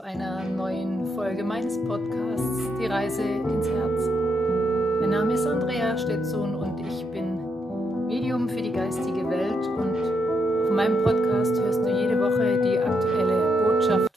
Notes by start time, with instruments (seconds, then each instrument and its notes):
0.14 grand piano E2
0.42 grand piano B3
0.71 grand piano E4
0.98 grand piano B3
1.26 grand piano G3, clarinet E4
1.55 grand piano B3
1.83 grand piano B2
2.10 grand piano B3
2.36 grand piano C2, clarinet F#4
2.65 grand piano C4
2.90 grand piano E4, clarinet G4
3.18 grand piano C4
3.43 grand piano D#2, clarinet A4
3.69 grand piano B3
3.97 grand piano F#4
4.23 grand piano B3
4.49 grand piano F#3
4.74 grand piano B3
5.00 grand piano D#3
5.27 grand piano B3
5.52 grand piano F#3, clarinet B4
5.80 grand piano B3
6.07 grand piano D#3
6.34 grand piano B3
6.61 grand piano E2
6.88 grand piano B3
7.16 grand piano E4
7.43 grand piano B3
7.67 grand piano G3, clarinet E4
7.94 grand piano B3
8.22 grand piano B2
8.49 grand piano B3
8.73 grand piano E2, clarinet F#4
8.98 grand piano C4
9.24 grand piano E4, clarinet G4
9.50 grand piano C4
9.76 grand piano E2, clarinet A4
10.02 grand piano B3
10.28 grand piano E4
10.54 grand piano B3
10.79 grand piano G3
11.06 grand piano B3
11.31 grand piano B2
11.58 grand piano B3
11.82 grand piano G3, clarinet B4
12.10 grand piano B3
12.35 grand piano B2
12.61 grand piano B3
12.86 grand piano F#2, clarinet A4
13.12 grand piano B3
13.38 grand piano D#4
13.64 grand piano B3
13.89 grand piano F#3